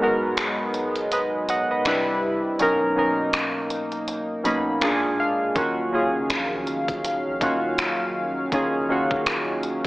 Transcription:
Already playing: analog synth pad F#3 G#3 B3 D#4, synth keys B3 F#4 A#4
0.00 synth keys G#2 G#3 B3 F#4 A#4
0.37 finger snap, closed hi-hat
0.74 closed hi-hat
0.96 closed hi-hat
1.12 synth keys B4 D#5, closed hi-hat
1.49 synth keys D#5 F#5, closed hi-hat
1.71 synth keys B4 D#5
1.85 synth keys C3 G3 D4 E4 B4, analog synth pad C3 G3 E4, finger snap, closed hi-hat
2.59 synth keys B2 F#3 C#4 D#4 A#4, analog synth pad A#3 D#4, closed hi-hat
2.96 synth keys B2 F#3 C#4 D#4 A#4
3.33 finger snap, closed hi-hat
3.70 closed hi-hat
3.92 closed hi-hat
4.08 closed hi-hat
4.44 synth keys B2 F#3 A#3 C#4 D#4 B5, closed hi-hat
4.81 synth keys A#2 A#3 D4 F4 G#4 G#5, analog synth pad G#3 D4, finger snap, closed hi-hat
5.20 synth keys F5
5.55 808-style bass D#1, synth keys D#3 A#3 C#4 F4 F#4, analog synth pad D#3 F#3 C#4 F5, kick, closed hi-hat
5.92 synth keys D#3 A#3 C#4 F4 G#4
6.14 808-style bass F#1
6.30 808-style bass A#1, finger snap, closed hi-hat
6.67 808-style bass C#1, closed hi-hat
6.88 808-style bass D#1, kick, closed hi-hat
7.05 closed hi-hat
7.26 808-style bass A#1
7.40 808-style bass D#1, synth keys D#3 A#3 C#4 F4 F#4, kick, closed hi-hat
7.78 finger snap, closed hi-hat
8.52 808-style bass D#1, synth keys D#3 A#3 C#4 F4 G#4, kick, closed hi-hat
8.89 synth keys D#3 A#3 C#4 F4 F#4
9.11 808-style bass D#1, kick
9.26 finger snap, closed hi-hat
9.63 closed hi-hat

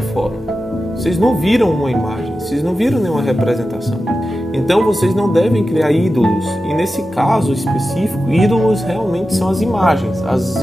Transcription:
Already playing: felt piano A1 C#5, ambient pad A3 E4 B4
0.00 felt piano A4
0.24 felt piano B4
0.48 felt piano A4 E5
0.72 felt piano E2
0.98 felt piano D2
1.22 felt piano E2 A5
1.46 felt piano A4
1.71 felt piano E2
1.93 felt piano E2 F#5, ambient pad G#3 E4 B4
2.16 felt piano G#4
2.41 felt piano A4
2.64 felt piano G#4
2.89 felt piano B2
3.13 felt piano A2
3.38 felt piano B2 E5
3.62 felt piano G#4
3.86 felt piano B2
4.07 felt piano E2 G#5
4.31 felt piano G#4
4.56 felt piano A4
4.79 felt piano G#4 B5
5.02 felt piano B2
5.26 felt piano A2
5.51 felt piano B2
5.74 felt piano G#4
5.97 felt piano B2
6.21 felt piano F#2 A5, ambient pad F#3 E4 C#5
6.46 felt piano C#5
6.70 felt piano D5
6.94 felt piano C#5
7.19 felt piano C#3
7.41 felt piano B2
7.66 felt piano C#3 G#5
7.89 felt piano C#5
8.13 felt piano C#3
8.37 felt piano B1 F#5, ambient pad D4
8.59 felt piano C#5
8.83 felt piano D5
9.08 felt piano C#5
9.31 felt piano F#2
9.56 felt piano E2
9.81 felt piano F#2 C#5
10.06 felt piano C#5
10.30 felt piano F#2
10.55 felt piano E2 E5, ambient pad G#3 E4 B4

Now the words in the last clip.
forma. Vocês não viram uma imagem, vocês não viram nenhuma representação. Então vocês não devem criar ídolos. E nesse caso específico, ídolos realmente são as imagens, as